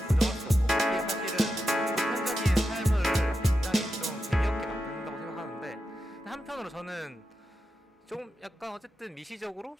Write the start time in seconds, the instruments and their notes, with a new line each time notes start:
0.09 kick, shaker
0.21 snare, closed hi-hat, shaker
0.40 shaker
0.50 kick, shaker
0.69 clav A3 C#4 E4 G#4, closed hi-hat, shaker
0.80 clav A3 C#4 E4 G#4, closed hi-hat, shaker
0.99 shaker
1.09 closed hi-hat, shaker
1.28 closed hi-hat, shaker
1.38 snare, closed hi-hat, shaker
1.57 closed hi-hat, shaker
1.68 clav A3 C#4 E4 G#4, closed hi-hat, shaker
1.87 shaker
1.97 clav A3 C#4 E4 G#4, closed hi-hat, shaker
2.16 shaker
2.27 shaker
2.36 closed hi-hat
2.46 kick, closed hi-hat, shaker
2.56 snare, closed hi-hat, shaker
2.75 shaker
2.86 kick, shaker
3.04 clav A3 C#4 E4 G#4, closed hi-hat, shaker
3.14 kick, closed hi-hat, shaker
3.34 shaker
3.45 kick, closed hi-hat, shaker
3.63 closed hi-hat, shaker
3.74 snare, closed hi-hat, shaker
3.93 closed hi-hat, shaker
4.03 closed hi-hat, shaker
4.23 shaker
4.33 clav A3 C#4 E4 G#4, kick